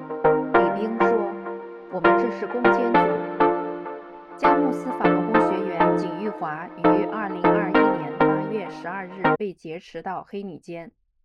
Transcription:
0.24 D#3 C4 A#4
0.54 G3 F4 A#4
1.00 G3 F4 A#4
2.04 G3 F4 A#4
2.64 G3 F4 A#4
2.94 F3 D4 A4
3.40 F3 D4 A4
4.44 F3 D4 A4
5.04 F3 D4 A4
5.34 F3 D#4 A4
5.80 F3 D#4 A4
6.84 F3 D#4 A4
7.44 F3 D#4 A4
7.74 D#3 C4 A#4
8.20 D#3 C4 A#4
9.24 D#3 C4 A#4

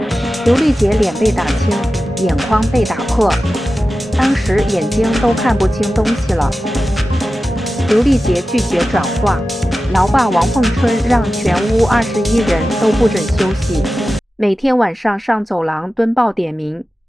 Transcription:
0.01 snare
0.11 A#1 F3 A#3 G#4 C#5, kick, closed hi-hat, crash
0.23 snare, high conga
0.34 closed hi-hat
0.46 F2, snare, closed hi-hat
0.56 snare, clap, closed hi-hat, open hi-hat, high conga
0.68 kick
0.79 kick, closed hi-hat, low conga
0.91 A#1 G#3, snare, closed hi-hat, high conga, low conga
1.02 closed hi-hat
1.15 A#3, closed hi-hat
1.25 A#1, closed hi-hat, high conga
1.38 A#1 G#3, snare, closed hi-hat
1.48 A#1 A#3, snare, clap, closed hi-hat
1.60 F2 C#4, snare, high conga
1.71 A#3, snare, closed hi-hat
1.84 kick, closed hi-hat
1.94 A#1 A#3, kick, closed hi-hat
2.06 high conga
2.17 closed hi-hat
2.29 F2, kick, closed hi-hat
2.40 snare, clap, closed hi-hat, high conga
2.52 kick
2.62 kick, closed hi-hat, low conga
2.74 A#1 G#3, closed hi-hat, high conga, low conga
2.85 closed hi-hat
2.98 A#3, snare
3.08 A#1, closed hi-hat, high conga
3.21 A#1 G#3, closed hi-hat
3.31 A#1 A#3, clap, closed hi-hat
3.43 F2 C#4, snare, high conga
3.54 A#3, snare, closed hi-hat, open hi-hat
3.66 kick, closed hi-hat
3.77 G#1 D#3 G#3 G4 C5, kick, closed hi-hat
3.89 snare, high conga
4.00 closed hi-hat
4.12 D#2, snare, closed hi-hat
4.23 snare, clap, closed hi-hat, open hi-hat, high conga
4.35 kick
4.46 kick, closed hi-hat, low conga
4.58 G#1 G3, snare, closed hi-hat, high conga, low conga
4.68 closed hi-hat
4.81 G#3, closed hi-hat
4.92 G#1, closed hi-hat, high conga
5.04 G#1 G3, snare, closed hi-hat
5.14 G#1 G#3, snare, clap, closed hi-hat
5.27 D#2 C4, snare, high conga
5.37 G#3, snare, closed hi-hat
5.49 kick, closed hi-hat
5.60 G#1 G#3, kick, closed hi-hat
5.73 high conga
5.83 closed hi-hat
5.96 D#2, kick, closed hi-hat
6.06 snare, clap, closed hi-hat, high conga
6.18 kick
6.29 kick, closed hi-hat, low conga
6.41 G#1 G3, closed hi-hat, high conga, low conga
6.52 closed hi-hat
6.64 G#3, snare
6.75 G#1, snare, closed hi-hat, open hi-hat, high conga
6.87 G#1 G3, kick, closed hi-hat
6.98 G#1 G#3, kick, clap, closed hi-hat
7.10 D#2 C4, snare, high conga
7.20 G#3, snare, closed hi-hat
7.33 snare, closed hi-hat
7.43 A#1 F3 A#3 G#4 C#5, kick, closed hi-hat
7.56 snare, high conga
7.66 closed hi-hat, open hi-hat
7.78 F2, snare, closed hi-hat
7.89 snare, clap, closed hi-hat, open hi-hat, high conga
8.02 kick
8.12 kick, closed hi-hat, open hi-hat, low conga
8.24 A#1 G#3, snare, closed hi-hat, high conga, low conga
8.35 closed hi-hat
8.48 A#3, closed hi-hat
8.58 A#1, closed hi-hat, open hi-hat, high conga
8.70 A#1 G#3, snare, closed hi-hat
8.81 A#1 A#3, snare, clap, closed hi-hat
8.93 F2 C#4, snare, high conga
9.03 A#3, snare, closed hi-hat, open hi-hat
9.16 kick, closed hi-hat
9.26 A#1 A#3, kick, closed hi-hat
9.39 high conga
9.49 closed hi-hat, open hi-hat
9.62 F2, kick, closed hi-hat
9.72 snare, clap, closed hi-hat, high conga
9.84 kick
9.95 kick, closed hi-hat, open hi-hat, low conga
10.07 A#1 G#3, closed hi-hat, high conga, low conga
10.19 closed hi-hat
10.31 A#3, snare
10.41 A#1, closed hi-hat, open hi-hat, high conga
10.54 A#1 G#3, closed hi-hat
10.64 A#1 A#3, clap, closed hi-hat
10.76 F2 C#4, snare, high conga
10.87 A#3, snare, open hi-hat
11.00 kick, closed hi-hat
11.10 G#1 D#3 G#3 G4 C5, kick, closed hi-hat
11.22 snare, high conga
11.33 closed hi-hat, open hi-hat
11.45 D#2, snare, closed hi-hat
11.55 snare, clap, closed hi-hat, open hi-hat, high conga
11.70 kick
11.79 kick, closed hi-hat, open hi-hat, low conga
11.91 G#1 G3, snare, closed hi-hat, high conga, low conga
12.02 closed hi-hat
12.14 G#3, closed hi-hat
12.25 G#1, closed hi-hat, open hi-hat, high conga
12.37 G#1 G3, snare, closed hi-hat
12.47 G#1 G#3, snare, clap, closed hi-hat
12.59 D#2 C4, snare, high conga
12.70 G#3, snare, open hi-hat
12.82 snare, closed hi-hat, open hi-hat
12.92 G#1 G#3, snare, closed hi-hat, open hi-hat
13.06 high conga
13.17 closed hi-hat, open hi-hat
13.29 D#2, kick, closed hi-hat
13.39 snare, clap, closed hi-hat, high conga
13.51 kick
13.62 kick, closed hi-hat, open hi-hat, low conga
13.74 G#1 G3, closed hi-hat, high conga, low conga
13.85 snare, closed hi-hat, open hi-hat
13.97 G#3, snare, open hi-hat
14.08 G#1, snare, open hi-hat, high conga

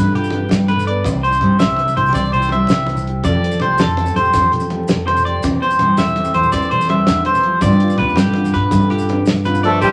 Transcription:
Already playing: G2 D3 G3 D4 F4 A4 B4
0.12 F4 G4, closed hi-hat, low conga
0.22 high conga, low conga, maracas
0.30 D4 B4, closed hi-hat, muted conga
0.49 G2 G3, snare, closed hi-hat, high conga, low conga, maracas
0.68 A3 B4, closed hi-hat, muted conga, low conga, maracas
0.76 high conga, low conga, maracas
0.87 B3 D5, closed hi-hat
1.04 C2 C3 C5, kick, closed hi-hat, muted conga, high conga, maracas
1.14 low conga
1.23 E4 C5, closed hi-hat
1.31 high conga, maracas
1.41 G2 G3 G4, closed hi-hat, muted conga, low conga
1.59 C2 C5 E5, snare, closed hi-hat, high conga, maracas
1.68 low conga
1.76 C3 E4, closed hi-hat, muted conga
1.85 high conga, maracas
1.97 C2 E4 C5, closed hi-hat
2.04 G4, low conga, maracas
2.13 C2 C3 D5, kick, closed hi-hat, muted conga, high conga, maracas
2.17 C5
2.32 E4 C5, closed hi-hat, low conga
2.40 high conga, maracas
2.49 E5, closed hi-hat, muted conga
2.54 G3 G4
2.59 low conga
2.67 C2 C5, snare, closed hi-hat, high conga, low conga, maracas
2.86 C3 E4, closed hi-hat, muted conga
2.95 high conga, low conga, maracas
3.05 G4, closed hi-hat, low conga
3.15 low conga
3.24 F2 F3 A3 D5, muted nylon-string guitar stroke, kick, closed hi-hat, muted conga, high conga, maracas
3.28 G4 A4
3.33 low conga
3.44 C4, closed hi-hat
3.51 high conga, maracas
3.60 C2 A3 G4 C5, closed hi-hat, muted conga, low conga
3.78 F2 A4, snare, closed hi-hat, high conga, maracas
3.87 low conga
3.97 C4, closed hi-hat, muted conga
4.06 high conga, maracas
4.16 F2 G4 C5, closed hi-hat
4.25 low conga, maracas
4.33 F2 F3 A4, kick, closed hi-hat, muted conga, high conga, maracas
4.42 maracas
4.52 C4, closed hi-hat, low conga
4.60 high conga, maracas
4.70 A3 G4, closed hi-hat, muted conga
4.80 low conga
4.88 F2 A4, snare, closed hi-hat, high conga, low conga, maracas
5.07 C3 C4 C5, closed hi-hat, muted conga
5.17 high conga, low conga, maracas
5.25 G4 D5, closed hi-hat, low conga
5.35 low conga
5.43 E2 E3 C5, kick, closed hi-hat, muted conga, high conga, maracas
5.53 low conga
5.62 C4 C5, closed hi-hat
5.70 high conga, maracas
5.79 G2 G3, closed hi-hat, muted conga, low conga
5.84 E4
5.97 E2 A4 E5, snare, closed hi-hat, high conga, maracas
6.07 low conga, maracas
6.16 E3 C4, closed hi-hat, muted conga
6.24 high conga, maracas
6.34 E2 E4 C5, closed hi-hat
6.43 low conga, maracas
6.52 E2 E3 A4 D5, kick, closed hi-hat, muted conga, high conga, maracas
6.62 maracas
6.71 C4 C5, closed hi-hat, low conga
6.81 high conga, maracas
6.89 G3 E4 E5, closed hi-hat, muted conga
6.99 low conga
7.07 E2 D3, snare, closed hi-hat, high conga, low conga, maracas
7.25 E3 C5, closed hi-hat, muted conga
7.34 high conga, low conga, maracas
7.43 F3, closed hi-hat
7.53 low conga
7.61 G2 G3 D4 F4 B4 D5, kick, closed hi-hat, muted conga, high conga, maracas
7.71 low conga, maracas
7.80 F4, closed hi-hat
7.88 high conga, low conga, maracas
7.98 D2 D4 B4, closed hi-hat, muted conga, low conga
8.09 maracas
8.16 G2 G4 A4, snare, closed hi-hat, high conga, maracas
8.26 low conga
8.33 D3 F4, closed hi-hat, muted conga
8.44 high conga, maracas
8.53 G2 B4, kick, snare, closed hi-hat
8.63 low conga
8.70 G2 G3 A4, kick, closed hi-hat, muted conga, high conga, maracas
8.81 maracas
8.89 F4 G4, closed hi-hat, low conga
8.98 high conga, low conga, maracas
9.09 D4 B4, closed hi-hat, muted conga
9.26 G2 B4, snare, closed hi-hat, high conga, low conga, maracas
9.45 D3 F4 B4, closed hi-hat, muted conga, maracas
9.55 low conga, maracas
9.63 F3 A3 A4 B4 D5, closed hi-hat
9.74 low conga
9.81 C2 C3 E3 G3 G4 C5, kick, closed hi-hat, muted conga, maracas

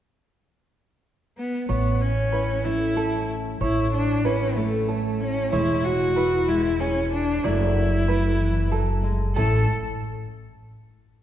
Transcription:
1.38 B3
1.69 A1 A2 B3 C#5
2.01 C#4
2.32 E4 B4
2.65 A3 C#4 E4
2.97 C#4 A4
3.61 A1 A2 E4 C#5
3.94 D4
4.25 C#4 E4 B4
4.56 A3 C#4
4.89 A4 C#5
5.21 C#4
5.53 E1 E3 G#3 E4 C#5
5.85 F#4
6.16 E4 B4
6.48 G#3 E4
6.80 C#4 G#4 B4
7.13 D4
7.44 F#1 F#3 A3 E4 D5
8.08 A3 B4
8.40 E3
8.72 F#3 A4
9.04 G#3
9.35 A1 A2 A3 C#4 E4 A4 C#5

